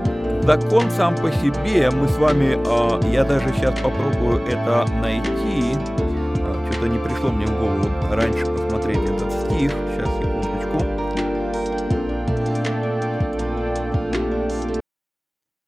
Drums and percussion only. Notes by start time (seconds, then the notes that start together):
0.05 kick, closed hi-hat
0.43 kick, closed hi-hat
0.52 closed hi-hat
0.61 closed hi-hat
0.70 closed hi-hat
0.80 clap, closed hi-hat
1.17 closed hi-hat
1.35 kick
1.54 closed hi-hat
1.91 closed hi-hat
2.09 kick
2.28 clap, closed hi-hat
2.65 closed hi-hat, open hi-hat
2.77 closed hi-hat
2.89 closed hi-hat
3.02 kick, closed hi-hat
3.39 closed hi-hat
3.48 closed hi-hat
3.57 kick, closed hi-hat
3.67 closed hi-hat
3.76 clap, closed hi-hat
4.13 kick, closed hi-hat
4.32 kick
4.51 closed hi-hat
4.87 kick, closed hi-hat
5.24 clap, closed hi-hat
5.61 closed hi-hat, open hi-hat
5.73 closed hi-hat
5.86 closed hi-hat
5.98 kick, closed hi-hat
6.35 kick, closed hi-hat
6.72 clap, closed hi-hat
7.09 open hi-hat
7.28 kick
7.47 closed hi-hat
7.83 kick, closed hi-hat
8.02 kick
8.20 clap, closed hi-hat
8.33 closed hi-hat
8.45 closed hi-hat
8.57 closed hi-hat
8.70 closed hi-hat
8.82 closed hi-hat
8.94 kick, closed hi-hat
9.07 closed hi-hat
9.19 closed hi-hat
9.31 closed hi-hat
9.41 closed hi-hat
9.50 kick, closed hi-hat
9.59 closed hi-hat
9.69 clap, closed hi-hat
10.05 kick, closed hi-hat
10.24 kick
10.43 closed hi-hat
10.79 kick, closed hi-hat
11.17 clap, closed hi-hat
11.54 closed hi-hat, open hi-hat
11.66 closed hi-hat
11.78 closed hi-hat
11.90 kick, closed hi-hat
12.28 kick, closed hi-hat
12.37 closed hi-hat
12.46 closed hi-hat
12.55 closed hi-hat
12.65 clap, closed hi-hat
13.02 closed hi-hat
13.20 kick
13.39 closed hi-hat
13.76 closed hi-hat
13.94 kick
14.13 clap, closed hi-hat
14.50 closed hi-hat, open hi-hat
14.62 closed hi-hat
14.74 closed hi-hat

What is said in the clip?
закон сам по себе, мы с вами, а, я даже сейчас попробую это найти, а, что-то не пришло мне в голову раньше посмотреть этот стих, сейчас, секундочку.